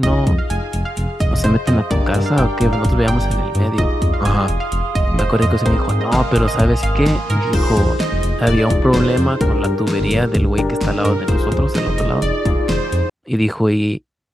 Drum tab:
CC |--------|--------|--------|--------|
HH |xxxxxxxx|xxxxxxxx|xxxxxxxx|xxxxxxxx|
SD |--------|--------|--------|--o---o-|
BD |oo---o--|o---o---|oo---o--|o---o---|

CC |x-------|--------|--------|
HH |xxxxxxxx|xxxxxxxx|xxxxxxxx|
SD |--o---o-|--o---o-|--o---o-|
BD |oo---o--|o---o---|oo---o--|